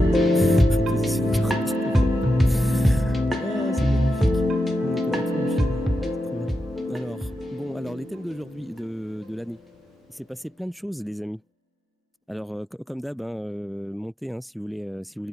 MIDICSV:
0, 0, Header, 1, 5, 480
1, 0, Start_track
1, 0, Tempo, 909091
1, 304, Time_signature, 4, 2, 24, 8
1, 7217, End_track
2, 0, Start_track
2, 0, Title_t, "Tine electric piano"
2, 0, Program_c, 0, 4
2, 0, Control_c, 0, 64, 127
2, 0, Note_on_c, 0, 53, 50
2, 0, Note_on_c, 0, 60, 41
2, 0, Note_on_c, 0, 64, 54
2, 0, Note_on_c, 0, 67, 85
2, 0, Note_on_c, 0, 69, 77
2, 0, Note_on_c, 0, 76, 106
2, 72, Note_on_c, 0, 72, 75
2, 76, Note_off_c, 0, 64, 0
2, 76, Note_on_c, 0, 64, 63
2, 81, Note_off_c, 0, 76, 0
2, 311, Note_off_c, 0, 53, 0
2, 311, Control_c, 0, 64, 0
2, 312, Note_off_c, 0, 60, 0
2, 312, Note_off_c, 0, 67, 0
2, 313, Note_off_c, 0, 69, 0
2, 398, Control_c, 0, 64, 127
2, 1028, Note_on_c, 0, 55, 56
2, 1031, Note_on_c, 0, 71, 51
2, 1034, Note_on_c, 0, 60, 63
2, 1487, Note_off_c, 0, 72, 0
2, 1489, Note_off_c, 0, 64, 0
2, 1725, Note_off_c, 0, 55, 0
2, 1727, Note_off_c, 0, 71, 0
2, 1728, Note_off_c, 0, 60, 0
2, 2222, Note_on_c, 0, 69, 83
2, 2225, Note_on_c, 0, 53, 57
2, 2230, Control_c, 0, 64, 0
2, 2230, Note_on_c, 0, 60, 65
2, 2233, Note_on_c, 0, 64, 58
2, 2312, Control_c, 0, 64, 127
2, 2688, Note_off_c, 0, 60, 0
2, 2701, Note_on_c, 0, 71, 82
2, 2712, Note_on_c, 0, 62, 66
2, 2718, Note_off_c, 0, 69, 0
2, 2924, Note_off_c, 0, 53, 0
2, 2928, Note_off_c, 0, 64, 0
2, 3167, Note_off_c, 0, 62, 0
2, 3178, Note_on_c, 0, 72, 87
2, 3190, Note_on_c, 0, 64, 67
2, 3197, Note_off_c, 0, 71, 0
2, 3556, Note_off_c, 0, 64, 0
2, 3569, Note_on_c, 0, 69, 90
2, 3581, Note_on_c, 0, 60, 72
2, 3583, Note_off_c, 0, 72, 0
2, 3886, Note_off_c, 0, 60, 0
2, 3892, Note_off_c, 0, 69, 0
2, 3898, Note_on_c, 0, 69, 90
2, 3909, Note_on_c, 0, 60, 73
2, 4141, Note_off_c, 0, 60, 0
2, 4143, Note_on_c, 0, 53, 52
2, 4147, Note_on_c, 0, 60, 47
2, 4150, Note_on_c, 0, 64, 61
2, 4360, Note_off_c, 0, 69, 0
2, 4379, Note_on_c, 0, 71, 105
2, 4390, Note_on_c, 0, 62, 79
2, 4823, Note_off_c, 0, 62, 0
2, 4830, Note_off_c, 0, 71, 0
2, 4836, Note_on_c, 0, 71, 70
2, 4857, Note_off_c, 0, 53, 0
2, 4859, Note_off_c, 0, 60, 0
2, 4859, Note_on_c, 0, 72, 99
2, 4860, Note_off_c, 0, 64, 0
2, 4861, Note_off_c, 0, 71, 0
2, 4864, Note_on_c, 0, 53, 50
2, 4865, Note_on_c, 0, 60, 48
2, 4866, Note_on_c, 0, 64, 75
2, 5006, Note_off_c, 0, 64, 0
2, 5006, Note_on_c, 0, 74, 99
2, 5015, Note_on_c, 0, 65, 80
2, 5016, Note_off_c, 0, 72, 0
2, 5083, Note_off_c, 0, 53, 0
2, 5084, Note_off_c, 0, 60, 0
2, 5799, Note_off_c, 0, 74, 0
2, 5804, Note_off_c, 0, 65, 0
2, 6072, Control_c, 0, 64, 0
2, 7217, End_track
3, 0, Start_track
3, 0, Title_t, "Ambient pad"
3, 0, Program_c, 1, 92
3, 0, Note_on_c, 1, 50, 80
3, 0, Note_on_c, 1, 53, 70
3, 0, Note_on_c, 1, 57, 72
3, 0, Note_on_c, 1, 62, 70
3, 0, Note_on_c, 1, 76, 88
3, 285, Note_off_c, 1, 53, 0
3, 286, Note_off_c, 1, 50, 0
3, 297, Note_off_c, 1, 62, 0
3, 307, Note_on_c, 1, 60, 78
3, 308, Note_on_c, 1, 55, 72
3, 2207, Note_off_c, 1, 55, 0
3, 2227, Note_on_c, 1, 53, 75
3, 2228, Note_on_c, 1, 62, 75
3, 6043, Note_off_c, 1, 57, 0
3, 6044, Note_off_c, 1, 53, 0
3, 6044, Note_off_c, 1, 76, 0
3, 6045, Note_off_c, 1, 60, 0
3, 6045, Note_off_c, 1, 62, 0
3, 7217, End_track
4, 0, Start_track
4, 0, Title_t, "Upright bass"
4, 0, Program_c, 2, 32
4, 216, Note_on_c, 2, 31, 85
4, 298, Note_off_c, 2, 31, 0
4, 308, Note_on_c, 2, 33, 96
4, 675, Note_off_c, 2, 33, 0
4, 698, Note_on_c, 2, 33, 80
4, 779, Note_off_c, 2, 33, 0
4, 1177, Note_on_c, 2, 35, 85
4, 1725, Note_off_c, 2, 35, 0
4, 1988, Note_on_c, 2, 36, 79
4, 2124, Note_off_c, 2, 36, 0
4, 7217, End_track
5, 0, Start_track
5, 0, Title_t, "Drums"
5, 66, Note_on_c, 9, 82, 43
5, 78, Note_on_c, 9, 46, 48
5, 119, Note_off_c, 9, 82, 0
5, 131, Note_off_c, 9, 46, 0
5, 303, Note_on_c, 9, 82, 63
5, 307, Note_on_c, 9, 36, 99
5, 317, Note_on_c, 9, 42, 78
5, 356, Note_off_c, 9, 82, 0
5, 360, Note_off_c, 9, 36, 0
5, 369, Note_off_c, 9, 42, 0
5, 455, Note_on_c, 9, 76, 66
5, 508, Note_off_c, 9, 76, 0
5, 542, Note_on_c, 9, 82, 47
5, 548, Note_on_c, 9, 42, 59
5, 595, Note_off_c, 9, 82, 0
5, 601, Note_off_c, 9, 42, 0
5, 708, Note_on_c, 9, 42, 52
5, 760, Note_off_c, 9, 42, 0
5, 784, Note_on_c, 9, 82, 73
5, 796, Note_on_c, 9, 37, 117
5, 797, Note_on_c, 9, 42, 91
5, 837, Note_off_c, 9, 82, 0
5, 849, Note_off_c, 9, 37, 0
5, 849, Note_off_c, 9, 42, 0
5, 1029, Note_on_c, 9, 36, 97
5, 1030, Note_on_c, 9, 76, 68
5, 1030, Note_on_c, 9, 82, 53
5, 1032, Note_on_c, 9, 42, 57
5, 1081, Note_off_c, 9, 36, 0
5, 1083, Note_off_c, 9, 76, 0
5, 1083, Note_off_c, 9, 82, 0
5, 1085, Note_off_c, 9, 42, 0
5, 1266, Note_on_c, 9, 82, 65
5, 1268, Note_on_c, 9, 42, 88
5, 1269, Note_on_c, 9, 36, 78
5, 1319, Note_off_c, 9, 82, 0
5, 1321, Note_off_c, 9, 42, 0
5, 1322, Note_off_c, 9, 36, 0
5, 1505, Note_on_c, 9, 36, 98
5, 1505, Note_on_c, 9, 82, 51
5, 1512, Note_on_c, 9, 42, 60
5, 1557, Note_off_c, 9, 36, 0
5, 1558, Note_off_c, 9, 82, 0
5, 1565, Note_off_c, 9, 42, 0
5, 1661, Note_on_c, 9, 42, 53
5, 1714, Note_off_c, 9, 42, 0
5, 1750, Note_on_c, 9, 82, 78
5, 1751, Note_on_c, 9, 37, 117
5, 1759, Note_on_c, 9, 42, 84
5, 1803, Note_off_c, 9, 37, 0
5, 1803, Note_off_c, 9, 82, 0
5, 1811, Note_off_c, 9, 42, 0
5, 1987, Note_on_c, 9, 82, 45
5, 1994, Note_on_c, 9, 46, 49
5, 2040, Note_off_c, 9, 82, 0
5, 2047, Note_off_c, 9, 46, 0
5, 2224, Note_on_c, 9, 82, 65
5, 2225, Note_on_c, 9, 36, 99
5, 2233, Note_on_c, 9, 42, 82
5, 2277, Note_off_c, 9, 82, 0
5, 2278, Note_off_c, 9, 36, 0
5, 2286, Note_off_c, 9, 42, 0
5, 2376, Note_on_c, 9, 76, 63
5, 2429, Note_off_c, 9, 76, 0
5, 2463, Note_on_c, 9, 82, 47
5, 2464, Note_on_c, 9, 42, 55
5, 2516, Note_off_c, 9, 82, 0
5, 2517, Note_off_c, 9, 42, 0
5, 2624, Note_on_c, 9, 42, 56
5, 2677, Note_off_c, 9, 42, 0
5, 2707, Note_on_c, 9, 82, 70
5, 2711, Note_on_c, 9, 37, 115
5, 2712, Note_on_c, 9, 42, 92
5, 2759, Note_off_c, 9, 82, 0
5, 2764, Note_off_c, 9, 37, 0
5, 2765, Note_off_c, 9, 42, 0
5, 2947, Note_on_c, 9, 36, 101
5, 2948, Note_on_c, 9, 42, 60
5, 2953, Note_on_c, 9, 76, 69
5, 2953, Note_on_c, 9, 82, 51
5, 3000, Note_off_c, 9, 36, 0
5, 3000, Note_off_c, 9, 42, 0
5, 3006, Note_off_c, 9, 76, 0
5, 3006, Note_off_c, 9, 82, 0
5, 3097, Note_on_c, 9, 36, 99
5, 3149, Note_off_c, 9, 36, 0
5, 3184, Note_on_c, 9, 42, 88
5, 3186, Note_on_c, 9, 82, 64
5, 3237, Note_off_c, 9, 42, 0
5, 3239, Note_off_c, 9, 82, 0
5, 3423, Note_on_c, 9, 36, 95
5, 3425, Note_on_c, 9, 82, 49
5, 3429, Note_on_c, 9, 42, 61
5, 3476, Note_off_c, 9, 36, 0
5, 3478, Note_off_c, 9, 82, 0
5, 3481, Note_off_c, 9, 42, 0
5, 3578, Note_on_c, 9, 42, 49
5, 3631, Note_off_c, 9, 42, 0
5, 3671, Note_on_c, 9, 37, 118
5, 3672, Note_on_c, 9, 82, 76
5, 3679, Note_on_c, 9, 42, 95
5, 3724, Note_off_c, 9, 37, 0
5, 3725, Note_off_c, 9, 82, 0
5, 3732, Note_off_c, 9, 42, 0
5, 3808, Note_on_c, 9, 36, 92
5, 3860, Note_off_c, 9, 36, 0
5, 3907, Note_on_c, 9, 82, 47
5, 3912, Note_on_c, 9, 46, 51
5, 3960, Note_off_c, 9, 82, 0
5, 3965, Note_off_c, 9, 46, 0
5, 4143, Note_on_c, 9, 82, 68
5, 4152, Note_on_c, 9, 42, 80
5, 4196, Note_off_c, 9, 82, 0
5, 4205, Note_off_c, 9, 42, 0
5, 4297, Note_on_c, 9, 76, 62
5, 4349, Note_off_c, 9, 76, 0
5, 4382, Note_on_c, 9, 82, 47
5, 4386, Note_on_c, 9, 42, 57
5, 4435, Note_off_c, 9, 82, 0
5, 4438, Note_off_c, 9, 42, 0
5, 4624, Note_on_c, 9, 82, 71
5, 4633, Note_on_c, 9, 37, 108
5, 4634, Note_on_c, 9, 42, 89
5, 4677, Note_off_c, 9, 82, 0
5, 4686, Note_off_c, 9, 37, 0
5, 4686, Note_off_c, 9, 42, 0
5, 4869, Note_on_c, 9, 42, 60
5, 4869, Note_on_c, 9, 76, 73
5, 4869, Note_on_c, 9, 82, 52
5, 4922, Note_off_c, 9, 42, 0
5, 4922, Note_off_c, 9, 76, 0
5, 4922, Note_off_c, 9, 82, 0
5, 5104, Note_on_c, 9, 42, 92
5, 5104, Note_on_c, 9, 82, 67
5, 5157, Note_off_c, 9, 42, 0
5, 5157, Note_off_c, 9, 82, 0
5, 5341, Note_on_c, 9, 82, 51
5, 5348, Note_on_c, 9, 42, 62
5, 5394, Note_off_c, 9, 82, 0
5, 5401, Note_off_c, 9, 42, 0
5, 5588, Note_on_c, 9, 82, 77
5, 5591, Note_on_c, 9, 37, 116
5, 5599, Note_on_c, 9, 42, 92
5, 5641, Note_off_c, 9, 82, 0
5, 5643, Note_off_c, 9, 37, 0
5, 5652, Note_off_c, 9, 42, 0
5, 5824, Note_on_c, 9, 82, 46
5, 5832, Note_on_c, 9, 42, 63
5, 5877, Note_off_c, 9, 82, 0
5, 5885, Note_off_c, 9, 42, 0
5, 7217, End_track
0, 0, End_of_file